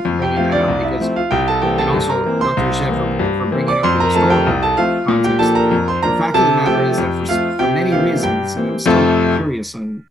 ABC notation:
X:1
M:2/4
L:1/16
Q:1/4=95
K:F
V:1 name="Grand piano"
[Ff] [Gg] [Ff] [Dd]2 [Ee]2 [Ff] | [Gg] [Aa] [Gg] [Aa]2 [Bb]2 [cc']- | [cc']6- [cc'] [dd'] | [cc'] [Bb] [Aa] [Gg]2 [Aa] [Ff]2- |
[Ff] [Gg] [Aa] [Bb]2 [cc'] [Bb]2 | [Aa]2 [Gg]4 [Ff]2 | [Gg]2 [Ff]2 [Gg]4 | [F,,C,A,CFAf]2 z6 |]
V:2 name="Grand piano" clef=bass
F,,2 [F,A,C]2 C,,2 [F,A,C]2 | C,,2 [E,B,C]2 G,,2 [E,B,C]2 | C,,2 [E,B,C]2 G,,2 [E,B,C]2 | F,,2 [F,A,C]2 C,,2 [F,A,C]2 |
B,,2 [F,B,D]2 F,,2 [F,B,D]2 | C,2 [F,A,C]2 F,,2 [F,A,C]2 | C,2 [E,B,C]2 G,,2 [E,B,C]2 | z8 |]